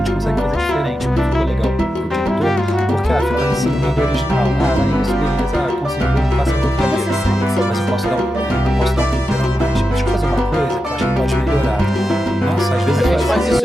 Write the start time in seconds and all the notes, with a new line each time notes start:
Already playing: G1
0.06 F3 F4 F5, cowbell, high conga, low agogo
0.22 A3, high conga, low agogo
0.37 B3 D4 B4 D5, cowbell, high conga, low timbale, low agogo
0.53 D2 F4, cowbell, high conga, low agogo
0.69 F3 E4 F4 F5, cowbell, high conga, low agogo
0.84 G3 B3 B4 D5, high conga
1.00 C2 B3, cowbell, high conga, low timbale, low agogo
1.16 E3 D4 E4 E5, cowbell, high conga, low agogo
1.31 E4, cowbell, low agogo
1.47 G3 G4 C5, high conga
1.63 G3 G4 C5, cowbell, high conga, low timbale, low agogo
1.79 E2 E3 E4 E5, cowbell, high conga, low conga, low agogo
1.95 cowbell, high conga
2.10 G3 C4 G4 C5, high conga, low agogo
2.25 G2 E4, cowbell, high conga, low timbale, low agogo
2.41 F3 F4 G4 F5, high conga
2.57 F3 F4 F5, cowbell, high bongo, low agogo
2.68 high bongo
2.73 F#4, high conga, low agogo
2.79 high bongo
2.88 B3 G4 B4 D5, cowbell, high bongo, high conga, low timbale, low agogo
3.04 D2 A4, cowbell, high conga, low agogo
3.10 low bongo
3.19 F3 F4 B4 F5, cowbell, high conga, low agogo
3.31 B3 B4 D5, low bongo
3.36 B3 D4 G4, high conga
3.50 C2, cowbell, high conga, low timbale, low agogo
3.63 E3 E4 E5, low bongo, low agogo
3.67 G4 E5, cowbell, high conga
3.73 low bongo
3.81 E3, cowbell, low agogo
3.97 D3 E3 E4 G4 D5 E5, high conga
4.14 cowbell, high conga, low timbale, low agogo
4.29 C2 C3 G3 E4 G4 C5 G5, cowbell, high conga, low conga, low agogo
4.45 cowbell, high conga
4.60 C3 E3 E4 G4 C5 E5, low agogo
4.76 G1, cowbell, high conga, low timbale, low agogo
4.91 E3 B3 A4 B4 B5, high conga
5.06 F3 B3 D4 F4 G4 F5, cowbell, high conga, low agogo
5.22 F3 B3 D4 G4, high conga, low agogo
5.37 B3 B4 B5, cowbell, high conga, low timbale, low agogo
5.53 D2 F3 F4 F5, cowbell, high conga, low agogo
5.68 cowbell, high conga, low agogo
5.85 B3 D4 G4 D5 D6, high conga
6.00 C2 E3 F4 F5 F6, cowbell, high conga, low timbale, low agogo
6.16 G3 G4 E5 G5, cowbell, high conga, low agogo
6.30 E3, cowbell, low agogo
6.46 D3 E3 E4 G4 D5 E5, high conga
6.62 cowbell, high conga, low timbale, low agogo
6.78 G2 C3 G3 E4 G4 C5 G5, cowbell, high conga, low conga, low agogo
6.94 cowbell, high conga
7.09 C3 E3 E4 G4 C5 E5, low agogo
7.24 G2, cowbell, high conga, low timbale, low agogo
7.41 E3 B3 B4 D5 B5, high conga
7.56 F3 F4 B4 D5 F5, cowbell, high conga, high timbale, low agogo
7.72 F3 B4 D5 G5, high conga, low agogo
7.87 B3 B4 B5, cowbell, high conga, high timbale, low agogo
8.03 D2 F3 F4 F5, cowbell, high conga, low agogo
8.17 cowbell, high conga, low timbale, low agogo
8.35 B3 D4 G4 D5 D6, high conga, low timbale
8.50 C2 E3 F4 F5 F6, cowbell, high conga, low timbale, low agogo
8.65 G3 G4 E5 G5, cowbell, high conga, low timbale, low agogo
8.81 E3, cowbell, low agogo
8.96 D3 E3 E4 G4 D5 E5
9.13 cowbell, high conga, low timbale, low agogo
9.28 C2 C3 G3 E4 G4 C5 G5, cowbell, high conga, low conga, low agogo
9.44 cowbell, high conga
9.57 C3 E3 E4 G4 C5 E5, high conga, low agogo
9.75 G1, cowbell, high conga, low timbale, low agogo
9.90 E3 B3 A4 B4 B5, high conga
10.05 F3 B3 D4 F4 G4 F5, cowbell, high conga, low agogo
10.22 F3 B3 D4 G4, high conga, low agogo
10.36 B3 B4 B5, cowbell, high conga, low timbale, low agogo
10.52 D2 F3 F4 F5, cowbell, high conga, low agogo
10.69 cowbell, high conga, low agogo
10.84 D4 F4 A4 D5 D6, high conga
11.00 C2 E3 F4 F5 F6, cowbell, high conga, low timbale, low agogo
11.16 G3 D4 E4 G4 G5, cowbell, high conga, low agogo
11.31 E3, cowbell, low agogo
11.46 D3 E3 D4 E4 G4 E5, high conga
11.63 cowbell, high conga, low timbale, low agogo
11.78 G2 C3 G3 E4 G4 C5 G5, cowbell, high conga, low conga, low agogo
11.95 cowbell, high conga, low conga
12.10 C3 E3 E4 E5, high conga, low agogo
12.26 G2, cowbell, high conga, low timbale, low agogo
12.41 E3 B3 B4 B5, high conga
12.57 F3 F4 B4 D5 F5, cowbell, low agogo
12.72 F3 B4 D5 F5, high conga, low agogo
12.88 B3 B4 B5, cowbell, high conga, high timbale, low agogo
13.03 D2 F3 F4 F5, cowbell, high conga, high timbale, low agogo
13.19 B4 E5, cowbell, high conga, low agogo
13.35 B3 D4 F4 G4 B4 D5 D6, high bongo, high conga, low timbale
13.50 C2 E3 F4 F5 F6, cowbell, high bongo, high conga, low timbale, low agogo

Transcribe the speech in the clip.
gente consegue fazer diferente. Ficou legal pro diretor, porque, ah, ficou em cima do original. Ah, era Uhum. isso, beleza, ah, conseguiu passar o que eu queria. Mas você sabe que você Mas eu posso dar, fazer um, melhor. é, é. posso dar um tempero a mais. Deixa eu fazer uma coisa que eu acho que pode melhorar. É. Nossa, É. às vezes A gente faz- faz isso